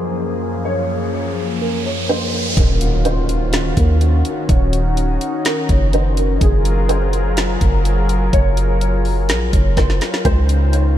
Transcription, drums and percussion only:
2.57 kick loud
2.57 closed hi-hat medium
2.81 closed hi-hat medium
3.05 closed hi-hat medium
3.29 closed hi-hat medium
3.53 snare loud
3.53 closed hi-hat medium
3.77 kick medium
3.77 closed hi-hat medium
4.01 closed hi-hat medium
4.25 closed hi-hat medium
4.49 kick loud
4.49 closed hi-hat medium
4.73 closed hi-hat medium
4.97 closed hi-hat medium
5.21 closed hi-hat medium
5.45 snare loud
5.45 closed hi-hat medium
5.69 kick medium
5.69 closed hi-hat medium
5.93 closed hi-hat medium
6.17 closed hi-hat medium
6.41 kick loud
6.41 closed hi-hat medium
6.65 closed hi-hat medium
6.89 closed hi-hat medium
7.13 closed hi-hat medium
7.37 snare loud
7.37 closed hi-hat medium
7.61 kick medium
7.61 closed hi-hat medium
7.85 closed hi-hat medium
8.09 closed hi-hat medium
8.33 kick loud
8.33 closed hi-hat medium
8.57 closed hi-hat medium
8.81 closed hi-hat medium
9.05 open hi-hat medium
9.29 snare loud
9.29 closed hi-hat medium
9.53 kick medium
9.53 closed hi-hat medium
9.77 kick medium
9.77 snare medium
9.77 closed hi-hat medium
9.90 snare medium
10.01 snare medium
10.01 closed hi-hat medium
10.14 snare medium
10.25 kick loud
10.25 closed hi-hat medium
10.49 closed hi-hat medium
10.73 closed hi-hat medium

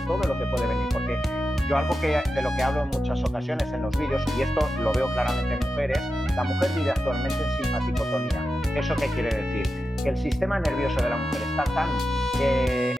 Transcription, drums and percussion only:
0.23 kick loud
0.23 closed hi-hat medium
0.57 closed hi-hat medium
0.91 kick medium
0.91 closed hi-hat medium
1.24 kick loud
1.24 closed hi-hat medium
1.58 kick medium
1.58 closed hi-hat medium
1.92 snare loud
1.92 closed hi-hat medium
2.25 kick medium
2.25 closed hi-hat medium
2.59 snare soft
2.59 closed hi-hat medium
2.93 closed hi-hat medium
3.26 kick medium
3.26 closed hi-hat medium
3.60 kick loud
3.60 closed hi-hat medium
3.93 kick medium
3.93 closed hi-hat medium
4.27 snare medium
4.27 closed hi-hat medium
4.61 kick medium
4.61 snare soft
4.61 closed hi-hat medium
4.94 kick loud
4.94 closed hi-hat medium
5.28 snare soft
5.28 closed hi-hat medium
5.62 kick medium
5.62 closed hi-hat medium
5.95 kick loud
5.95 closed hi-hat medium
6.29 kick medium
6.29 closed hi-hat medium
6.62 snare loud
6.62 closed hi-hat medium
6.96 kick medium
6.96 closed hi-hat medium
7.30 snare soft
7.30 closed hi-hat medium
7.64 closed hi-hat medium
7.97 kick medium
7.97 snare soft
7.97 closed hi-hat medium
8.31 kick loud
8.31 closed hi-hat medium
8.64 kick medium
8.64 closed hi-hat medium
8.98 snare loud
8.98 closed hi-hat medium
9.31 kick medium
9.31 closed hi-hat medium
9.65 kick loud
9.65 snare soft
9.65 closed hi-hat medium
9.98 closed hi-hat medium
10.32 kick medium
10.32 closed hi-hat medium
10.65 kick loud
10.65 closed hi-hat medium
10.99 kick medium
10.99 closed hi-hat medium
11.33 snare loud
11.33 closed hi-hat medium
11.66 kick medium
11.66 closed hi-hat medium
11.99 closed hi-hat medium
12.33 snare soft
12.33 closed hi-hat medium
12.67 kick medium
12.67 snare soft
12.67 closed hi-hat medium

